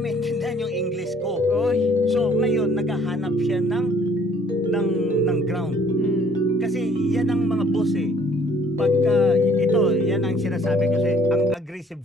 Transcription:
Already playing: D3 F#3 C4
0.02 A#4
0.09 A#4
0.16 A#4
0.23 A#4
0.30 A#4
0.37 A#4
0.44 A#4
0.51 A#4
0.58 A#4
0.72 F#4 C5
1.05 A#4 D5
1.20 G#4 C5
1.36 G2 G4 B4
1.44 G4 B4
1.51 D4 G4 B4
1.58 G4 B4
1.66 A3 G4 B4
1.74 G4 B4
1.82 G3 G4 B4
1.89 G4 B4
1.96 A3 G4 B4
2.03 G4 B4
2.10 G4 B4
2.16 D3 G4 B4
2.31 A3 F#4 A4
2.47 D4 F#4
2.62 A3 D4 G4
2.77 D3
2.93 A3
3.09 D4
3.25 A#2 D4 F4
3.33 D4 F4
3.40 D4 F4
3.50 F4
3.55 G3 F4
3.66 F4
3.71 F3 F4
3.83 G3 F4
3.91 F4
3.99 F3 F4
4.06 F4
4.17 G3
4.33 D4
4.49 G3 G4 A#4
4.64 F3 F4 A4
4.80 G3 E4 G4
4.95 D4 G4 A#4
5.10 B2 F#4 A4
5.26 D4
5.42 F#3
5.57 E3
5.72 F#3 E4 G4
5.89 B3 D4 F#4
6.04 F#3 E4 G4
6.20 D4
6.35 F#3 D4 F#4
6.49 B3
6.66 F#3
6.81 B3 D4
6.96 A2 C#4 E4
7.03 C#4 E4
7.11 B3 C#4 E4
7.19 C#4 E4
7.26 G3 C#4 E4
7.35 C#4 E4
7.41 F#3 C#4 E4
7.51 C#4 E4
7.56 G3 C#4
7.60 E4
7.66 C#4 E4
7.73 E3 C#4 E4
7.87 G3
8.03 B3
8.18 D3
8.33 C4
8.48 F#4
8.64 E4
8.78 A2 G4 B4
8.86 G4 B4
8.93 C4 G4 B4
9.01 G4 B4
9.08 G3 G4 B4
9.16 G4 B4
9.24 F#3 G4 B4
9.31 G4 B4
9.39 G3 G4 B4
9.47 G4 B4
9.54 E3 G4 B4
9.63 G4
9.69 G3 F#4 A4
9.85 C4
10.01 A2 E4 G4
10.17 B3
10.33 F#3
10.48 E3
10.63 A2 B4 D5
10.71 B4 D5
10.79 B3 B4 D5
10.87 B4 D5
10.94 F#4 B4 D5
11.02 B4 D5
11.09 E4 B4 D5
11.17 B4 D5
11.24 F#4 B4 D5
11.31 B4 D5
11.38 F#3 B4 D5
11.46 B4 D5

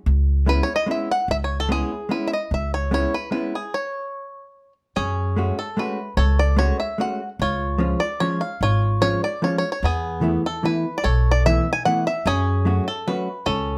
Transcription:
0.06 C#2
0.46 G#3 B3 C#4 E4 B4
0.63 C#5
0.76 D#5
0.86 G#3 B3 C#4 E4
0.91 E5
1.11 F#5
1.28 C#2 E5
1.44 C#5
1.60 A4
1.69 G#3 B3 C#4 E4 G#4
2.09 G#3 B3 C#4 E4 B4
2.28 E5
2.33 D#5
2.51 C#2 E5
2.74 C#5
2.91 G#3 B3 C#4 E4 C#5
3.14 B4
3.31 G#3 B3 C#4 E4 B4
3.55 G#4
3.74 C#5
4.96 F#2 C#4 G#4
5.36 G#3 A3 C#4 F#4
5.59 A4
5.77 G#3 A3 C#4 F#4 B4
6.17 C#2 A4 C#5
6.39 D5
6.57 G#3 A3 C#4 F#4 C#5
6.80 E5
6.98 G#3 A3 C#4 F#4 F#5
7.39 C#2 F4 C#5
7.78 F3 G#3 C#4 F4
8.00 D5
8.20 F3 G#3 C#4 F4 C#5
8.41 F5
8.61 G#1 F4 C#5
9.02 F3 G#3 C#4 F4 C#5
9.24 D5
9.42 F3 G#3 C#4 F4 C#5
9.58 C#5
9.72 C#5
9.83 E2 B3 G#4
10.21 E3 A3 B3 E4
10.46 A4
10.63 E3 A3 B3 E4 B4
10.98 D5
11.04 B1 A4 C#5
11.31 D5
11.46 E3 A3 B3 E4 E5
11.73 G#5
11.85 E3 A3 B3 E4 F#5
12.07 E5
12.26 F#2 C#4 G#4
12.65 F#3 A3 C#4 F#4
12.88 A4
13.08 F#3 A3 C#4 F#4 B4
13.46 C#2 C#4 A4

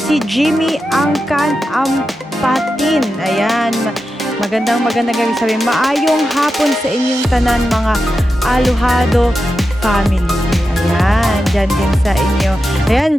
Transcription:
Already playing: G2 D#3 F3 G3 A#3 D#4 F4 G4 A#4 F5, riser
0.10 closed hi-hat
0.21 kick, snare, closed hi-hat
0.33 closed hi-hat
0.44 G3 A#3 D#4 F4 G4 A#4 F5, open hi-hat
0.56 D#4 F4 G4 A#4 D#5, closed hi-hat
0.68 kick, snare, closed hi-hat
0.80 G5, closed hi-hat
0.91 G3 A#3 D#4 F4 G4 A#4 F5, open hi-hat
1.03 G5, closed hi-hat
1.15 D#4 F4 G4 A#4 D#5 G5, kick, snare, closed hi-hat
1.27 closed hi-hat
1.39 D#4 F4 G4 A#4 G5 A#5, open hi-hat
1.50 cross-stick, closed hi-hat
1.61 F2 G#3 C4 D#4 F4 G#4 C5 F5, kick, snare, closed hi-hat
1.74 closed hi-hat
1.85 D#4 F4 G#4 C5 F5 G5, open hi-hat
1.97 G5, closed hi-hat
2.09 kick, snare, closed hi-hat
2.21 cross-stick, closed hi-hat
2.31 G#3 C4 D#4 F4 G#4 C5 F5, open hi-hat
2.44 D#4 F4 G#4 C5 D#5, closed hi-hat
2.56 F5, kick, snare, closed hi-hat
2.67 cross-stick, closed hi-hat
2.79 D#4 F4 G#4 C5 D#5 F5, open hi-hat
2.91 closed hi-hat
3.02 D#4 F4 G#4 C5 D#5, kick, snare, closed hi-hat
3.14 closed hi-hat
3.26 D#4 F4 G#4 C5 F5 G5, open hi-hat
3.38 F5, closed hi-hat
3.48 C3 G3 C4 D4 G4 C5, kick, snare, closed hi-hat
3.61 closed hi-hat
3.73 D4 G4 C5, snare, open hi-hat
3.85 closed hi-hat
3.96 kick, snare, closed hi-hat
4.08 closed hi-hat
4.19 C3 G3 C4 D4 G4 C5, snare, open hi-hat
4.31 D4 G4 A#4, closed hi-hat
4.43 kick, snare, closed hi-hat
4.55 G5, closed hi-hat
4.66 C3 G3 C4 D4 G4 C5, snare, open hi-hat
4.78 G5
4.90 D4 G4 A#4 G5, kick, snare, closed hi-hat
5.02 closed hi-hat
5.13 D4 G4 D5 A#5, snare, open hi-hat
5.25 closed hi-hat
5.36 G#2 D#3 G#3 C4 D#4 G#4 C5, kick, snare, closed hi-hat
5.49 snare, closed hi-hat
5.60 D#4 G#4 C5, snare, open hi-hat
5.72 snare, closed hi-hat
5.84 kick, snare, closed hi-hat
5.95 G5, snare, closed hi-hat
6.07 G#2 G#3 C4 D#4 G#4 C5, snare, open hi-hat
6.19 D#4 G#4 A#4, snare, closed hi-hat
6.31 kick, snare, closed hi-hat, reverse cymbal
6.37 snare
6.43 snare, closed hi-hat
6.48 snare
6.53 G#2 G#3 C4 D#4 F4 G#4 A#4 G5, snare, open hi-hat
6.60 snare
6.65 G#2 G#3 C4 D#4 G#4 D#5, snare, closed hi-hat
6.72 snare
7.24 D#1 F3 G3 D#4 F4 G4 A#4 F5 F6, kick, closed hi-hat, crash, impact, shaker
7.36 closed hi-hat, shaker
7.48 D#1 D#4 F4 G4 A#4 F5 F6, open hi-hat, shaker
7.60 closed hi-hat, shaker
7.71 kick, snare, closed hi-hat, shaker
7.83 closed hi-hat, shaker
7.95 D#1 D#4 F4 G4 A#4 F5 F6, open hi-hat, shaker
8.06 D#1 D#4 F4 G4 A#4 D#5 D#6, closed hi-hat, shaker
8.18 kick, closed hi-hat, shaker
8.30 open hi-hat, shaker
8.42 D#1 D#4 F4 G4 A#4 D#5 D#6, open hi-hat, shaker
8.53 closed hi-hat, shaker
8.65 kick, snare, closed hi-hat, shaker
8.77 closed hi-hat, shaker
8.89 D#2 D#4 F4 G4 A#4 A#5 A#6, open hi-hat, shaker
9.00 cross-stick, closed hi-hat, shaker
9.12 F1 D#4 F4 G#4 C5 F5 F6, kick, closed hi-hat, shaker
9.24 closed hi-hat, shaker
9.35 F1 D#4 F4 G#4 C5 F5 F6, open hi-hat, shaker
9.48 shaker
9.59 kick, snare, closed hi-hat, shaker
9.71 cross-stick, closed hi-hat, shaker
9.82 F1 D#4 F4 G#4 C5 F5 F6, open hi-hat, shaker
9.94 F1 D#4 F4 G#4 C5 D#5 D#6, closed hi-hat, shaker
10.06 kick, closed hi-hat, shaker
10.18 cross-stick, closed hi-hat, shaker
10.29 F1 D#4 F4 G#4 C5 D#5 D#6, open hi-hat, shaker
10.41 closed hi-hat, shaker
10.52 kick, snare, closed hi-hat, shaker
10.64 closed hi-hat, shaker
10.76 F2 D#4 F4 G#4 C5 G#5 G#6, open hi-hat, shaker
10.88 closed hi-hat, shaker
10.99 C2 C3 G3 D4 C6, kick, closed hi-hat, shaker
11.11 closed hi-hat, shaker
11.23 C2 D4 G4 C5 C6, open hi-hat, shaker
11.35 shaker
11.46 kick, snare, closed hi-hat, shaker
11.58 closed hi-hat, shaker
11.70 C2 D4 G4 C5 C6, open hi-hat, shaker
11.81 C2 D4 G4 A#4 A#5, shaker
11.93 kick, closed hi-hat, shaker
12.05 open hi-hat, shaker
12.17 C2 D4 G4 A#4 A#5, open hi-hat, shaker
12.29 closed hi-hat, shaker
12.40 kick, snare, closed hi-hat, shaker
12.52 closed hi-hat, shaker
12.64 C2 D4 G4 F5 F6, open hi-hat, shaker
12.75 cross-stick, closed hi-hat, shaker
12.87 G#1 D#3 G#3 C4 D#4 G#4 C5 C6, kick, closed hi-hat, shaker

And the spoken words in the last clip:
si Jimmy Angkan Ampatin. Ayan, ma- magandang magandang gabi sabi. Maayong hapon sa inyong tanan mga aluhado family. Ayan, dyan din sa inyo. Ayan,